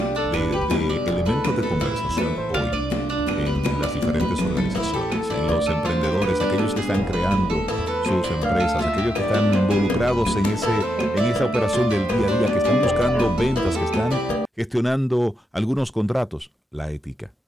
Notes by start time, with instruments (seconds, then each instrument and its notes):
Already playing: upright bass C2, steel-string acoustic guitar D3 A3 D4 F4, cuban tres D5
0.00 muted trumpet G4
0.15 steel-string acoustic guitar A3 D4 F4, cuban tres D4, muted trumpet A4, high conga
0.25 upright bass D2
0.33 upright bass G1, steel-string acoustic guitar B2 D3 G3 B3 G4, muted trumpet B4, high bongo, high conga, claves
0.51 steel-string acoustic guitar G3 B3 G4, muted trumpet G4, cuban tres B4, high bongo, high conga
0.61 upright bass D2
0.70 steel-string acoustic guitar B2 D3 G3 B3 G4, high bongo, high conga, claves
0.89 upright bass F1, cuban tres D5, high bongo, high conga
1.08 upright bass E1, muted trumpet G#4, muted steel-string acoustic guitar stroke, high bongo, high conga
1.25 upright bass D2, steel-string acoustic guitar G#3 B3 E4, muted trumpet A4, cuban tres B4, high conga
1.44 steel-string acoustic guitar B2 D3 G#3 B3 E4, muted trumpet B4, high bongo, low bongo, high conga, claves
1.62 steel-string acoustic guitar G#3 B3 E4, cuban tres A4, high bongo, high conga
1.72 upright bass E1
1.80 upright bass A1, steel-string acoustic guitar E3 A3 C4 E4, cuban tres E4, high bongo, high conga
1.98 steel-string acoustic guitar A3 C4 E4, high conga
2.09 upright bass E2
2.17 steel-string acoustic guitar E3 A3 C4 E4, cuban tres A4, muted trumpet B4, high bongo, high conga, claves
2.36 upright bass A1, muted trumpet C5, high conga
2.54 upright bass D2, cuban tres F4, muted trumpet D5, muted steel-string acoustic guitar stroke, high bongo, high conga
2.72 upright bass C2, steel-string acoustic guitar A3 D4 F4, cuban tres D5, high conga, claves
2.90 steel-string acoustic guitar D3 A3 D4 F4, high bongo, low bongo, high conga
3.09 steel-string acoustic guitar A3 D4 F4, cuban tres D4, high conga
3.18 upright bass D2
3.26 upright bass G1, steel-string acoustic guitar B2 D3 G3 B3 G4, high bongo, high conga, claves
3.46 steel-string acoustic guitar G3 B3 G4, cuban tres B4, high bongo, high conga
3.55 upright bass D2
3.63 steel-string acoustic guitar B2 D3 G3 B3 G4, high bongo, high conga, claves
3.83 upright bass G1, cuban tres D5, high bongo, high conga
4.01 upright bass E1, muted steel-string acoustic guitar stroke, high bongo, high conga
4.20 upright bass D2, steel-string acoustic guitar G#3 B3 E4, cuban tres B4, low bongo, high conga
4.38 upright bass E1, steel-string acoustic guitar B2 D3 G#3 B3 E4, low bongo, low conga, claves
4.57 upright bass G#1, steel-string acoustic guitar G#3 B3 E4, cuban tres A4, low bongo, low conga
4.75 upright bass A1, steel-string acoustic guitar E3 A3 C4 E4, cuban tres E4, muted trumpet E4, cowbell, high conga
4.84 upright bass E2
4.93 steel-string acoustic guitar A3 C4 E4, muted trumpet G4, cuban tres A4, high conga
5.12 muted trumpet A4, cowbell, high conga, claves
5.30 upright bass G1, steel-string acoustic guitar A3 C4 E4, cuban tres D5, cowbell, high conga
5.48 upright bass D2, muted trumpet D5, muted steel-string acoustic guitar stroke, cowbell, high conga
5.66 cuban tres A4, high conga, claves
5.85 steel-string acoustic guitar D3 A3 D4 F4, cuban tres F4, muted trumpet C5, cowbell, high conga
6.03 cuban tres G4, cowbell, high conga
6.21 upright bass G1, steel-string acoustic guitar B2 D3 G3 B3 G4, muted trumpet B4, cowbell, high conga, claves
6.30 upright bass D2
6.40 steel-string acoustic guitar D3 G3 B3 G4, cuban tres D4, high conga
6.58 muted trumpet A4, cowbell, high conga, claves
6.76 upright bass E1, steel-string acoustic guitar D3 G3 B3 G4, cuban tres G#4, muted trumpet G#4, cowbell, high conga
6.94 upright bass E1, muted steel-string acoustic guitar stroke, cowbell, high conga
7.13 cuban tres B4, high conga
7.31 steel-string acoustic guitar D3 G#3 B3 E4, cowbell, high conga, claves
7.50 cuban tres A4, high conga
7.68 upright bass A1, steel-string acoustic guitar E3 A3 C4 E4, cuban tres E4, muted trumpet A4, cowbell, high conga
7.78 upright bass E2
7.86 steel-string acoustic guitar A3 C4 E4, cuban tres A4, muted trumpet B4, high conga
8.05 muted trumpet C5, cowbell, high conga, claves
8.23 upright bass G1, steel-string acoustic guitar A3 C4 E4, cuban tres D5, cowbell, high conga
8.41 upright bass D2, muted trumpet F5, muted steel-string acoustic guitar stroke, cowbell, high conga
8.60 cuban tres A4, high conga, claves
8.78 steel-string acoustic guitar D3 A3 D4 F4, cuban tres F4, muted trumpet E5, cowbell, high conga
8.98 cuban tres G4, cowbell, high conga
9.09 muted trumpet E5
9.15 upright bass G1, steel-string acoustic guitar B2 D3 G3 B3 G4, muted trumpet D5, cowbell, high bongo, high conga, claves
9.25 upright bass D2
9.34 steel-string acoustic guitar D3 G3 B3 G4, cuban tres D4, high bongo, high conga
9.53 muted trumpet C5, cowbell, high conga, claves
9.70 upright bass E1, steel-string acoustic guitar D3 G3 B3 G4, cuban tres G#4, muted trumpet B4, cowbell, low bongo, high conga
9.89 upright bass E1, muted steel-string acoustic guitar stroke, cowbell, low bongo, high conga
10.07 cuban tres B4, high conga
10.25 upright bass D2, steel-string acoustic guitar D3 G#3 B3 E4, cowbell, low bongo, high conga, claves
10.44 upright bass B1, cuban tres A4, low bongo, high conga
10.62 upright bass A1, steel-string acoustic guitar E3 A3 C4 E4, cuban tres E4, muted trumpet A4, cowbell, high conga
10.72 upright bass E2
10.80 steel-string acoustic guitar A3 C4 E4, cuban tres A4, muted trumpet C5, high conga
10.99 cowbell, high conga, claves
11.17 upright bass C2, steel-string acoustic guitar A3 C4 E4, cuban tres D5, muted trumpet E5, cowbell, high conga
11.35 upright bass D2, muted steel-string acoustic guitar stroke, cowbell, high conga
11.54 cuban tres A4, muted trumpet D5, high conga, claves
11.73 steel-string acoustic guitar D3 A3 D4 F4, cuban tres F4, cowbell, high conga
11.90 cuban tres G4, muted trumpet C5, cowbell, high conga
12.09 upright bass G1, steel-string acoustic guitar B2 D3 G3 B3 G4, muted trumpet B4, cowbell, high conga, claves
12.18 upright bass D2
12.28 steel-string acoustic guitar D3 G3 B3 G4, cuban tres D4, muted trumpet C5, high conga
12.47 muted trumpet D5, cowbell, high conga, claves
12.64 upright bass E1, steel-string acoustic guitar D3 G3 B3 G4, cuban tres G#4, cowbell, high conga
12.83 upright bass E1, muted steel-string acoustic guitar stroke, cowbell, high conga
13.02 cuban tres B4, high conga
13.19 steel-string acoustic guitar D3 G#3 B3 E4, cowbell, high conga, claves
13.38 cuban tres A4, high conga
13.56 upright bass A1, steel-string acoustic guitar E3 A3 C4 E4, cuban tres E4, muted trumpet E4, cowbell, high conga
13.65 upright bass E2
13.74 steel-string acoustic guitar A3 C4 E4, muted trumpet G4, cuban tres A4, high conga
13.93 muted trumpet A4, cowbell, high conga, claves
14.10 upright bass C2, steel-string acoustic guitar A3 C4 E4, muted trumpet G4, cuban tres D5, cowbell, high conga
14.29 upright bass D2, muted steel-string acoustic guitar stroke, cowbell, high conga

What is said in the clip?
de, elementos de conversación hoy en las diferentes organizaciones, en los emprendedores, aquellos que están creando sus empresas, aquellos que están involucrados en, ese, en esa operación del día a día, que están buscando ventas, que están gestionando algunos contratos, la ética.